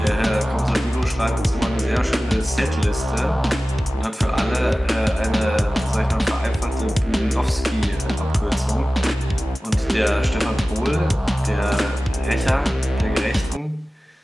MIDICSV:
0, 0, Header, 1, 3, 480
1, 0, Start_track
1, 0, Key_signature, -3, "minor"
1, 0, Tempo, 344828
1, 96, Time_signature, 4, 2, 24, 8
1, 18884, End_track
2, 0, Start_track
2, 0, Title_t, "Detuned saw bass"
2, 0, Program_c, 0, 39
2, 95, Note_on_c, 0, 36, 97
2, 1908, Note_on_c, 0, 31, 86
2, 1929, Note_off_c, 0, 36, 0
2, 2007, Note_off_c, 0, 31, 0
2, 2014, Note_on_c, 0, 36, 100
2, 3682, Note_off_c, 0, 36, 0
2, 3694, Note_on_c, 0, 39, 93
2, 3918, Note_off_c, 0, 39, 0
2, 3936, Note_on_c, 0, 36, 101
2, 5603, Note_off_c, 0, 36, 0
2, 5854, Note_on_c, 0, 36, 99
2, 7522, Note_off_c, 0, 36, 0
2, 7536, Note_on_c, 0, 39, 94
2, 7759, Note_off_c, 0, 39, 0
2, 7776, Note_on_c, 0, 36, 102
2, 9588, Note_on_c, 0, 31, 85
2, 9609, Note_off_c, 0, 36, 0
2, 9687, Note_off_c, 0, 31, 0
2, 9694, Note_on_c, 0, 36, 99
2, 11362, Note_off_c, 0, 36, 0
2, 11378, Note_on_c, 0, 39, 100
2, 11600, Note_off_c, 0, 39, 0
2, 11616, Note_on_c, 0, 36, 97
2, 13283, Note_off_c, 0, 36, 0
2, 13537, Note_on_c, 0, 36, 103
2, 15203, Note_off_c, 0, 36, 0
2, 15218, Note_on_c, 0, 39, 98
2, 15440, Note_off_c, 0, 39, 0
2, 15456, Note_on_c, 0, 36, 98
2, 17270, Note_on_c, 0, 31, 87
2, 17290, Note_off_c, 0, 36, 0
2, 17368, Note_off_c, 0, 31, 0
2, 17377, Note_on_c, 0, 36, 98
2, 18884, Note_off_c, 0, 36, 0
2, 18884, End_track
3, 0, Start_track
3, 0, Title_t, "Drums"
3, 94, Note_on_c, 9, 42, 78
3, 95, Note_on_c, 9, 36, 120
3, 233, Note_off_c, 9, 42, 0
3, 234, Note_off_c, 9, 36, 0
3, 333, Note_on_c, 9, 40, 51
3, 333, Note_on_c, 9, 42, 36
3, 468, Note_on_c, 9, 46, 35
3, 472, Note_off_c, 9, 40, 0
3, 472, Note_off_c, 9, 42, 0
3, 572, Note_on_c, 9, 42, 71
3, 607, Note_off_c, 9, 46, 0
3, 711, Note_off_c, 9, 42, 0
3, 815, Note_on_c, 9, 42, 36
3, 946, Note_on_c, 9, 40, 36
3, 954, Note_off_c, 9, 42, 0
3, 1053, Note_on_c, 9, 38, 123
3, 1053, Note_on_c, 9, 42, 77
3, 1086, Note_off_c, 9, 40, 0
3, 1192, Note_off_c, 9, 38, 0
3, 1192, Note_off_c, 9, 42, 0
3, 1295, Note_on_c, 9, 42, 38
3, 1429, Note_on_c, 9, 36, 66
3, 1434, Note_off_c, 9, 42, 0
3, 1535, Note_on_c, 9, 42, 63
3, 1568, Note_off_c, 9, 36, 0
3, 1668, Note_on_c, 9, 46, 36
3, 1674, Note_off_c, 9, 42, 0
3, 1774, Note_on_c, 9, 42, 37
3, 1807, Note_off_c, 9, 46, 0
3, 1907, Note_on_c, 9, 46, 62
3, 1914, Note_off_c, 9, 42, 0
3, 2012, Note_on_c, 9, 42, 75
3, 2015, Note_on_c, 9, 36, 120
3, 2047, Note_off_c, 9, 46, 0
3, 2151, Note_off_c, 9, 42, 0
3, 2154, Note_off_c, 9, 36, 0
3, 2255, Note_on_c, 9, 40, 52
3, 2255, Note_on_c, 9, 42, 35
3, 2394, Note_off_c, 9, 40, 0
3, 2394, Note_off_c, 9, 42, 0
3, 2493, Note_on_c, 9, 42, 67
3, 2633, Note_off_c, 9, 42, 0
3, 2735, Note_on_c, 9, 36, 64
3, 2874, Note_off_c, 9, 36, 0
3, 2974, Note_on_c, 9, 38, 121
3, 2974, Note_on_c, 9, 42, 75
3, 3113, Note_off_c, 9, 38, 0
3, 3113, Note_off_c, 9, 42, 0
3, 3215, Note_on_c, 9, 36, 108
3, 3215, Note_on_c, 9, 40, 59
3, 3215, Note_on_c, 9, 42, 37
3, 3349, Note_on_c, 9, 46, 38
3, 3354, Note_off_c, 9, 36, 0
3, 3354, Note_off_c, 9, 40, 0
3, 3354, Note_off_c, 9, 42, 0
3, 3456, Note_on_c, 9, 42, 61
3, 3488, Note_off_c, 9, 46, 0
3, 3588, Note_on_c, 9, 40, 51
3, 3595, Note_off_c, 9, 42, 0
3, 3695, Note_on_c, 9, 42, 37
3, 3727, Note_off_c, 9, 40, 0
3, 3834, Note_off_c, 9, 42, 0
3, 3935, Note_on_c, 9, 36, 116
3, 3935, Note_on_c, 9, 42, 71
3, 4075, Note_off_c, 9, 36, 0
3, 4075, Note_off_c, 9, 42, 0
3, 4178, Note_on_c, 9, 42, 37
3, 4317, Note_off_c, 9, 42, 0
3, 4417, Note_on_c, 9, 42, 69
3, 4556, Note_off_c, 9, 42, 0
3, 4790, Note_on_c, 9, 40, 39
3, 4895, Note_on_c, 9, 38, 116
3, 4895, Note_on_c, 9, 42, 76
3, 4929, Note_off_c, 9, 40, 0
3, 5034, Note_off_c, 9, 38, 0
3, 5034, Note_off_c, 9, 42, 0
3, 5135, Note_on_c, 9, 42, 36
3, 5269, Note_on_c, 9, 36, 63
3, 5274, Note_off_c, 9, 42, 0
3, 5375, Note_on_c, 9, 42, 59
3, 5408, Note_off_c, 9, 36, 0
3, 5514, Note_off_c, 9, 42, 0
3, 5615, Note_on_c, 9, 42, 37
3, 5749, Note_on_c, 9, 46, 70
3, 5755, Note_off_c, 9, 42, 0
3, 5853, Note_on_c, 9, 42, 74
3, 5855, Note_on_c, 9, 36, 118
3, 5888, Note_off_c, 9, 46, 0
3, 5993, Note_off_c, 9, 42, 0
3, 5994, Note_off_c, 9, 36, 0
3, 6095, Note_on_c, 9, 40, 56
3, 6095, Note_on_c, 9, 42, 35
3, 6234, Note_off_c, 9, 40, 0
3, 6234, Note_off_c, 9, 42, 0
3, 6332, Note_on_c, 9, 42, 67
3, 6471, Note_off_c, 9, 42, 0
3, 6576, Note_on_c, 9, 36, 58
3, 6715, Note_off_c, 9, 36, 0
3, 6813, Note_on_c, 9, 38, 112
3, 6813, Note_on_c, 9, 42, 79
3, 6953, Note_off_c, 9, 38, 0
3, 6953, Note_off_c, 9, 42, 0
3, 7055, Note_on_c, 9, 40, 63
3, 7055, Note_on_c, 9, 42, 37
3, 7056, Note_on_c, 9, 36, 101
3, 7188, Note_on_c, 9, 46, 40
3, 7194, Note_off_c, 9, 40, 0
3, 7194, Note_off_c, 9, 42, 0
3, 7195, Note_off_c, 9, 36, 0
3, 7296, Note_on_c, 9, 42, 63
3, 7327, Note_off_c, 9, 46, 0
3, 7429, Note_on_c, 9, 40, 54
3, 7436, Note_off_c, 9, 42, 0
3, 7535, Note_on_c, 9, 42, 39
3, 7568, Note_off_c, 9, 40, 0
3, 7674, Note_off_c, 9, 42, 0
3, 7775, Note_on_c, 9, 36, 118
3, 7776, Note_on_c, 9, 42, 79
3, 7914, Note_off_c, 9, 36, 0
3, 7915, Note_off_c, 9, 42, 0
3, 8017, Note_on_c, 9, 40, 57
3, 8017, Note_on_c, 9, 42, 17
3, 8061, Note_off_c, 9, 42, 0
3, 8061, Note_on_c, 9, 42, 23
3, 8096, Note_off_c, 9, 42, 0
3, 8096, Note_on_c, 9, 42, 30
3, 8151, Note_on_c, 9, 46, 39
3, 8156, Note_off_c, 9, 40, 0
3, 8235, Note_off_c, 9, 42, 0
3, 8258, Note_on_c, 9, 42, 72
3, 8290, Note_off_c, 9, 46, 0
3, 8397, Note_off_c, 9, 42, 0
3, 8494, Note_on_c, 9, 36, 61
3, 8495, Note_on_c, 9, 42, 38
3, 8628, Note_on_c, 9, 40, 39
3, 8634, Note_off_c, 9, 36, 0
3, 8634, Note_off_c, 9, 42, 0
3, 8735, Note_on_c, 9, 38, 112
3, 8735, Note_on_c, 9, 42, 80
3, 8767, Note_off_c, 9, 40, 0
3, 8874, Note_off_c, 9, 38, 0
3, 8874, Note_off_c, 9, 42, 0
3, 8975, Note_on_c, 9, 42, 38
3, 9109, Note_on_c, 9, 36, 62
3, 9114, Note_off_c, 9, 42, 0
3, 9216, Note_on_c, 9, 42, 68
3, 9248, Note_off_c, 9, 36, 0
3, 9349, Note_on_c, 9, 46, 39
3, 9355, Note_off_c, 9, 42, 0
3, 9455, Note_on_c, 9, 42, 39
3, 9488, Note_off_c, 9, 46, 0
3, 9589, Note_on_c, 9, 46, 68
3, 9594, Note_off_c, 9, 42, 0
3, 9694, Note_on_c, 9, 42, 82
3, 9695, Note_on_c, 9, 36, 118
3, 9728, Note_off_c, 9, 46, 0
3, 9833, Note_off_c, 9, 42, 0
3, 9834, Note_off_c, 9, 36, 0
3, 9935, Note_on_c, 9, 40, 54
3, 9935, Note_on_c, 9, 42, 39
3, 10074, Note_off_c, 9, 40, 0
3, 10074, Note_off_c, 9, 42, 0
3, 10177, Note_on_c, 9, 42, 73
3, 10316, Note_off_c, 9, 42, 0
3, 10416, Note_on_c, 9, 36, 62
3, 10555, Note_off_c, 9, 36, 0
3, 10658, Note_on_c, 9, 38, 122
3, 10658, Note_on_c, 9, 42, 83
3, 10797, Note_off_c, 9, 38, 0
3, 10797, Note_off_c, 9, 42, 0
3, 10895, Note_on_c, 9, 40, 63
3, 10895, Note_on_c, 9, 42, 39
3, 10896, Note_on_c, 9, 36, 111
3, 11029, Note_on_c, 9, 46, 39
3, 11034, Note_off_c, 9, 40, 0
3, 11034, Note_off_c, 9, 42, 0
3, 11035, Note_off_c, 9, 36, 0
3, 11134, Note_on_c, 9, 42, 65
3, 11169, Note_off_c, 9, 46, 0
3, 11268, Note_on_c, 9, 40, 55
3, 11273, Note_off_c, 9, 42, 0
3, 11377, Note_on_c, 9, 42, 41
3, 11408, Note_off_c, 9, 40, 0
3, 11516, Note_off_c, 9, 42, 0
3, 11615, Note_on_c, 9, 42, 86
3, 11616, Note_on_c, 9, 36, 127
3, 11754, Note_off_c, 9, 42, 0
3, 11756, Note_off_c, 9, 36, 0
3, 11856, Note_on_c, 9, 40, 55
3, 11856, Note_on_c, 9, 42, 40
3, 11995, Note_off_c, 9, 40, 0
3, 11995, Note_off_c, 9, 42, 0
3, 12096, Note_on_c, 9, 42, 73
3, 12235, Note_off_c, 9, 42, 0
3, 12471, Note_on_c, 9, 40, 39
3, 12579, Note_on_c, 9, 38, 57
3, 12579, Note_on_c, 9, 42, 83
3, 12610, Note_off_c, 9, 40, 0
3, 12623, Note_off_c, 9, 38, 0
3, 12623, Note_on_c, 9, 38, 78
3, 12659, Note_off_c, 9, 38, 0
3, 12659, Note_on_c, 9, 38, 96
3, 12718, Note_off_c, 9, 42, 0
3, 12798, Note_off_c, 9, 38, 0
3, 12818, Note_on_c, 9, 42, 39
3, 12951, Note_on_c, 9, 36, 66
3, 12958, Note_off_c, 9, 42, 0
3, 13058, Note_on_c, 9, 42, 69
3, 13090, Note_off_c, 9, 36, 0
3, 13197, Note_off_c, 9, 42, 0
3, 13298, Note_on_c, 9, 42, 40
3, 13430, Note_on_c, 9, 46, 64
3, 13437, Note_off_c, 9, 42, 0
3, 13536, Note_on_c, 9, 42, 81
3, 13537, Note_on_c, 9, 36, 127
3, 13569, Note_off_c, 9, 46, 0
3, 13675, Note_off_c, 9, 42, 0
3, 13676, Note_off_c, 9, 36, 0
3, 13776, Note_on_c, 9, 40, 51
3, 13776, Note_on_c, 9, 42, 38
3, 13915, Note_off_c, 9, 40, 0
3, 13915, Note_off_c, 9, 42, 0
3, 14014, Note_on_c, 9, 42, 73
3, 14153, Note_off_c, 9, 42, 0
3, 14257, Note_on_c, 9, 36, 66
3, 14396, Note_off_c, 9, 36, 0
3, 14493, Note_on_c, 9, 38, 127
3, 14493, Note_on_c, 9, 42, 83
3, 14633, Note_off_c, 9, 38, 0
3, 14633, Note_off_c, 9, 42, 0
3, 14735, Note_on_c, 9, 40, 60
3, 14735, Note_on_c, 9, 42, 38
3, 14736, Note_on_c, 9, 36, 116
3, 14870, Note_on_c, 9, 46, 36
3, 14874, Note_off_c, 9, 40, 0
3, 14874, Note_off_c, 9, 42, 0
3, 14875, Note_off_c, 9, 36, 0
3, 14976, Note_on_c, 9, 42, 67
3, 15009, Note_off_c, 9, 46, 0
3, 15113, Note_on_c, 9, 40, 53
3, 15115, Note_off_c, 9, 42, 0
3, 15217, Note_on_c, 9, 42, 39
3, 15252, Note_off_c, 9, 40, 0
3, 15356, Note_off_c, 9, 42, 0
3, 15454, Note_on_c, 9, 42, 79
3, 15456, Note_on_c, 9, 36, 125
3, 15593, Note_off_c, 9, 42, 0
3, 15596, Note_off_c, 9, 36, 0
3, 15696, Note_on_c, 9, 40, 52
3, 15696, Note_on_c, 9, 42, 37
3, 15832, Note_on_c, 9, 46, 35
3, 15836, Note_off_c, 9, 40, 0
3, 15836, Note_off_c, 9, 42, 0
3, 15938, Note_on_c, 9, 42, 69
3, 15971, Note_off_c, 9, 46, 0
3, 16077, Note_off_c, 9, 42, 0
3, 16178, Note_on_c, 9, 42, 16
3, 16225, Note_off_c, 9, 42, 0
3, 16225, Note_on_c, 9, 42, 19
3, 16258, Note_off_c, 9, 42, 0
3, 16258, Note_on_c, 9, 42, 22
3, 16314, Note_off_c, 9, 42, 0
3, 16314, Note_on_c, 9, 40, 37
3, 16314, Note_on_c, 9, 42, 25
3, 16339, Note_off_c, 9, 42, 0
3, 16339, Note_on_c, 9, 42, 29
3, 16384, Note_off_c, 9, 42, 0
3, 16384, Note_on_c, 9, 42, 33
3, 16419, Note_off_c, 9, 42, 0
3, 16419, Note_on_c, 9, 38, 123
3, 16419, Note_on_c, 9, 42, 81
3, 16453, Note_off_c, 9, 40, 0
3, 16558, Note_off_c, 9, 38, 0
3, 16558, Note_off_c, 9, 42, 0
3, 16659, Note_on_c, 9, 42, 37
3, 16791, Note_on_c, 9, 36, 65
3, 16798, Note_off_c, 9, 42, 0
3, 16898, Note_on_c, 9, 42, 64
3, 16930, Note_off_c, 9, 36, 0
3, 17032, Note_on_c, 9, 46, 35
3, 17037, Note_off_c, 9, 42, 0
3, 17138, Note_on_c, 9, 42, 38
3, 17171, Note_off_c, 9, 46, 0
3, 17272, Note_on_c, 9, 46, 64
3, 17277, Note_off_c, 9, 42, 0
3, 17377, Note_on_c, 9, 36, 120
3, 17377, Note_on_c, 9, 42, 77
3, 17411, Note_off_c, 9, 46, 0
3, 17516, Note_off_c, 9, 42, 0
3, 17517, Note_off_c, 9, 36, 0
3, 17619, Note_on_c, 9, 40, 50
3, 17619, Note_on_c, 9, 42, 35
3, 17758, Note_off_c, 9, 40, 0
3, 17758, Note_off_c, 9, 42, 0
3, 17856, Note_on_c, 9, 42, 66
3, 17995, Note_off_c, 9, 42, 0
3, 18096, Note_on_c, 9, 36, 62
3, 18235, Note_off_c, 9, 36, 0
3, 18334, Note_on_c, 9, 38, 119
3, 18334, Note_on_c, 9, 42, 78
3, 18473, Note_off_c, 9, 38, 0
3, 18473, Note_off_c, 9, 42, 0
3, 18575, Note_on_c, 9, 36, 110
3, 18576, Note_on_c, 9, 40, 61
3, 18576, Note_on_c, 9, 42, 36
3, 18710, Note_on_c, 9, 46, 38
3, 18714, Note_off_c, 9, 36, 0
3, 18715, Note_off_c, 9, 40, 0
3, 18715, Note_off_c, 9, 42, 0
3, 18815, Note_on_c, 9, 42, 62
3, 18850, Note_off_c, 9, 46, 0
3, 18884, Note_off_c, 9, 42, 0
3, 18884, End_track
0, 0, End_of_file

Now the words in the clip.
Der Herr Kommissar Bülow schreibt uns immer eine sehr schöne Setliste und hat für alle äh, eine, sag ich mal, vereinfachte Bülowski-Abkürzung. Und der Stefan Pohl, der Rächer der Gerechten,